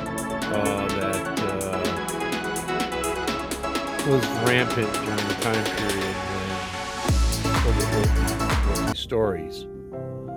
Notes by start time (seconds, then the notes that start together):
Already playing: C#3 E3 A3 E4 A4, riser
0.06 A1 C#4 E4 A4 C#5 A5 A6, closed hi-hat
0.18 open hi-hat
0.30 A1 C#4 E4 A4 C#5 A5 A6, closed hi-hat
0.42 A1 C#4 E4 A4 C#5 F#5 F#6, snare, closed hi-hat
0.54 A1 C#4 E4 A4 C#5 F#5 F#6, closed hi-hat
0.66 A4, open hi-hat
0.77 A1 C#4 E4 A4 C#5 E5 E6, closed hi-hat
0.89 A4, snare, closed hi-hat
1.01 A1 C#4 E4 A4 C#5 E5 E6, closed hi-hat
1.13 E4, open hi-hat
1.25 A2 C#4 E4 A4 C#5 F#5 F#6, closed hi-hat
1.37 E2 F#3 G#3 B3 E4 F#4 G#4 B4 E5 E6, snare, closed hi-hat
1.49 closed hi-hat
1.61 open hi-hat
1.73 E2 E4 F#4 G#4 B4 E5 E6, closed hi-hat
1.85 snare, closed hi-hat
1.96 E2 E4 F#4 G#4 B4 G#5 G#6, closed hi-hat
2.08 open hi-hat
2.20 E2 E4 F#4 G#4 B4 G#5 G#6, closed hi-hat
2.32 E2 E4 F#4 G#4 B4 F#5 F#6, snare, closed hi-hat
2.44 E2 E4 F#4 G#4 B4 F#5 F#6, closed hi-hat
2.56 open hi-hat
2.68 E2 E4 F#4 G#4 B4 E5 E6, closed hi-hat
2.80 snare, closed hi-hat
2.92 E2 E4 F#4 G#4 B4 E5 E6, closed hi-hat
3.04 G#4, open hi-hat
3.15 E2 E4 F#4 G#4 B4 F#5 F#6, closed hi-hat
3.27 C#2 C#3 G#3 C#4 E4 G#4 C#5 E5 E6, snare, closed hi-hat
3.39 closed hi-hat
3.51 snare, open hi-hat
3.63 C#2 C#4 E4 G#4 C#5 E5 E6, closed hi-hat
3.75 snare, closed hi-hat
3.87 C#2 C#4 E4 G#4 C#5 G#5 G#6, closed hi-hat
3.99 snare, open hi-hat
4.11 C#2 C#4 E4 G#4 C#5 G#5 G#6, closed hi-hat
4.23 C#2 C#4 E4 G#4 C#5 F#5 F#6, snare, closed hi-hat
4.35 C#2 C#4 E4 G#4 C#5 F#5 F#6, closed hi-hat
4.46 snare, open hi-hat
4.58 C#2 C#4 E4 G#4 C#5 E5 E6, closed hi-hat
4.70 snare, closed hi-hat
4.82 C#2 C#4 E4 G#4 C#5 E5 E6, closed hi-hat
4.94 snare, open hi-hat
5.06 C#2 C#4 E4 G#4 C#5 F#5 F#6, closed hi-hat
5.18 F#1 F#3 A3 C#4 F#4 A4 C#5 F#5 F#6, snare, closed hi-hat
5.30 snare, closed hi-hat
5.42 snare, open hi-hat
5.54 F#1 C#4 F#4 A4 C#5 F#5 F#6, snare, closed hi-hat
5.66 snare, closed hi-hat
5.77 F#1 C#4 F#4 A4 C#5 A5 A6, snare, closed hi-hat
5.89 snare, open hi-hat
6.01 F#1 C#4 F#4 A4 C#5 A5 A6, snare, closed hi-hat
6.13 C#4 F#4 A4 C#5 G#5
6.25 C#4 F#4 A4 C#5 G#5
6.49 C#4 F#4 A4 C#5 F#5
6.73 C#4 F#4 A4 C#5 F#5
6.97 C#4 F#4 A4 C#5 G#5
7.08 A1 C#3 E3 A3 C#4 E4 A4 C#5 E5 E6, kick, closed hi-hat, tambourine, crash, downlifter
7.20 closed hi-hat
7.32 open hi-hat, tambourine
7.44 A1 C#4 E4 A4 C#5 E5 E6, closed hi-hat, tambourine
7.56 kick, clap, closed hi-hat, tambourine
7.68 A1 C#4 E4 A4 C#5 A5 A6, closed hi-hat
7.80 open hi-hat, tambourine
7.92 A1 C#4 E4 A4 C#5 A5 A6, closed hi-hat, tambourine
8.04 A1 C#4 E4 A4 C#5 F#5 F#6, kick, closed hi-hat, tambourine
8.16 A1 C#4 E4 A4 C#5 F#5 F#6, closed hi-hat, tambourine
8.28 open hi-hat, tambourine
8.39 A1 C#4 E4 A4 C#5 E5 E6, closed hi-hat, tambourine
8.51 kick, clap, closed hi-hat, tambourine
8.63 A1 C#4 E4 A4 C#5 E5 E6, closed hi-hat
8.75 open hi-hat, tambourine
8.87 A2 C#4 E4 A4 C#5 F#5 F#6, closed hi-hat, tambourine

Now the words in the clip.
uh, that uh, was rampant during the time period when Herbert wrote the wrote these stories.